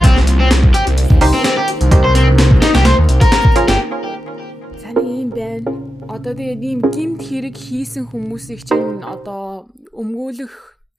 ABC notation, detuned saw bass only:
X:1
M:4/4
L:1/16
Q:"Swing 16ths" 1/4=128
K:Bbdor
V:1 name="Detuned saw bass" clef=bass
C,,6 z C,,2 E,, C,, z4 C,, | C,,6 z C,,2 E,, C,, z4 G,,, | z16 | z16 |
z16 |]